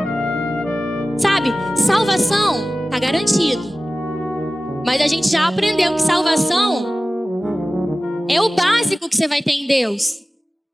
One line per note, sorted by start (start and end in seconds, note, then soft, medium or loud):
0.04 1.84 A#1 medium
0.04 0.36 D3 medium
0.04 1.24 A#3 soft
0.04 0.63 F5 medium
0.34 0.64 D#3 soft
0.63 0.78 F3 soft
0.63 1.02 D5 medium
0.63 1.03 D5 medium
0.94 1.24 D3 medium
1.24 1.85 D3 soft
1.24 1.56 F3 medium
1.24 1.85 A#4 medium
1.24 1.86 A#4 medium
1.54 1.85 F#3 soft
1.83 2.46 B1 medium
1.83 3.07 D#3 medium
1.83 2.45 G#3 soft
1.83 2.28 B4 medium
1.83 2.31 B4 medium
2.28 2.44 C#5 soft
2.28 2.46 C#5 medium
2.43 3.08 G#1 soft
2.43 3.07 B3 soft
2.43 2.89 B4 soft
2.43 2.90 B4 medium
2.90 3.05 A#4 soft
3.05 3.70 A#1 soft
3.05 3.72 F3 soft
3.05 3.69 A#3 soft
3.05 3.53 G#4 medium
3.05 3.53 G#4 soft
3.54 3.61 F4 soft
3.70 5.27 D#2 soft
3.70 4.28 D#3 soft
3.70 5.27 A#3 soft
3.70 5.27 F#4 medium
4.35 4.49 D#3 soft
4.67 4.81 C#3 soft
4.98 5.32 D#3 soft
5.30 5.61 F#3 soft
5.61 6.13 D#2 soft
5.61 6.48 D#4 medium
5.61 6.18 F#4 soft
6.22 6.39 F#4 soft
6.22 6.38 A#4 soft
6.22 6.51 A#4 soft
6.52 6.84 B3 medium
6.52 6.83 G#4 soft
6.82 7.29 A#3 medium
6.82 7.43 F#4 soft
6.82 6.99 F#4 soft
6.82 6.99 A#4 soft
7.28 7.43 F#3 medium
7.41 7.91 D2 medium
7.41 7.59 G#3 medium
7.41 8.59 F4 medium
7.57 7.73 F3 medium
7.71 7.86 F#3 medium
7.87 7.94 D#3 soft
8.01 8.88 F3 medium
8.01 8.17 F4 soft
8.01 8.18 A#4 soft
8.60 8.98 D4 medium
8.60 8.77 F4 soft
8.60 8.76 A#4 soft